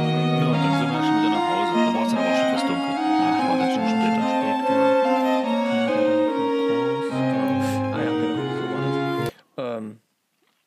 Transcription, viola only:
0, 0, Header, 1, 2, 480
1, 0, Start_track
1, 0, Tempo, 816327
1, 315, Time_signature, 4, 2, 24, 8
1, 1753, Tempo, 828729
1, 5407, End_track
2, 0, Start_track
2, 0, Title_t, "Viola"
2, 0, Program_c, 0, 41
2, 0, Note_on_c, 0, 58, 65
2, 66, Note_off_c, 0, 58, 0
2, 69, Note_on_c, 0, 59, 74
2, 312, Note_on_c, 0, 61, 78
2, 320, Note_off_c, 0, 59, 0
2, 544, Note_off_c, 0, 61, 0
2, 548, Note_on_c, 0, 63, 73
2, 786, Note_off_c, 0, 63, 0
2, 790, Note_on_c, 0, 65, 75
2, 1027, Note_on_c, 0, 58, 66
2, 1036, Note_off_c, 0, 65, 0
2, 1268, Note_on_c, 0, 60, 74
2, 1277, Note_off_c, 0, 58, 0
2, 1508, Note_on_c, 0, 61, 65
2, 1517, Note_off_c, 0, 60, 0
2, 1746, Note_off_c, 0, 61, 0
2, 1749, Note_on_c, 0, 63, 76
2, 1988, Note_on_c, 0, 60, 76
2, 1997, Note_off_c, 0, 63, 0
2, 2220, Note_off_c, 0, 60, 0
2, 2224, Note_on_c, 0, 57, 77
2, 2464, Note_off_c, 0, 57, 0
2, 2466, Note_on_c, 0, 60, 70
2, 2704, Note_off_c, 0, 60, 0
2, 2708, Note_on_c, 0, 61, 75
2, 2944, Note_off_c, 0, 61, 0
2, 2949, Note_on_c, 0, 60, 68
2, 3185, Note_off_c, 0, 60, 0
2, 3188, Note_on_c, 0, 58, 71
2, 3432, Note_on_c, 0, 63, 63
2, 3441, Note_off_c, 0, 58, 0
2, 3667, Note_on_c, 0, 61, 71
2, 3676, Note_off_c, 0, 63, 0
2, 4146, Note_off_c, 0, 61, 0
2, 4150, Note_on_c, 0, 60, 68
2, 4611, Note_off_c, 0, 60, 0
2, 4632, Note_on_c, 0, 63, 60
2, 4872, Note_on_c, 0, 65, 68
2, 4881, Note_off_c, 0, 63, 0
2, 5407, Note_off_c, 0, 65, 0
2, 5407, End_track
0, 0, End_of_file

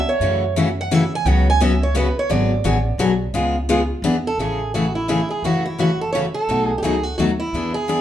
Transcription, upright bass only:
0, 0, Header, 1, 2, 480
1, 0, Start_track
1, 0, Tempo, 348230
1, 296, Time_signature, 3, 2, 24, 8
1, 11037, End_track
2, 0, Start_track
2, 0, Title_t, "Upright bass"
2, 0, Program_c, 0, 32
2, 273, Note_on_c, 0, 42, 89
2, 1431, Note_off_c, 0, 42, 0
2, 1722, Note_on_c, 0, 37, 92
2, 2875, Note_off_c, 0, 37, 0
2, 3168, Note_on_c, 0, 32, 98
2, 3551, Note_off_c, 0, 32, 0
2, 3648, Note_on_c, 0, 33, 89
2, 4055, Note_off_c, 0, 33, 0
2, 4110, Note_on_c, 0, 35, 90
2, 4524, Note_off_c, 0, 35, 0
2, 4603, Note_on_c, 0, 37, 85
2, 5371, Note_off_c, 0, 37, 0
2, 5544, Note_on_c, 0, 40, 94
2, 5936, Note_off_c, 0, 40, 0
2, 6034, Note_on_c, 0, 33, 73
2, 7191, Note_off_c, 0, 33, 0
2, 7477, Note_on_c, 0, 30, 78
2, 8635, Note_off_c, 0, 30, 0
2, 8927, Note_on_c, 0, 35, 79
2, 9313, Note_off_c, 0, 35, 0
2, 9405, Note_on_c, 0, 37, 72
2, 9817, Note_off_c, 0, 37, 0
2, 9895, Note_on_c, 0, 39, 80
2, 10303, Note_off_c, 0, 39, 0
2, 10376, Note_on_c, 0, 40, 75
2, 11037, Note_off_c, 0, 40, 0
2, 11037, End_track
0, 0, End_of_file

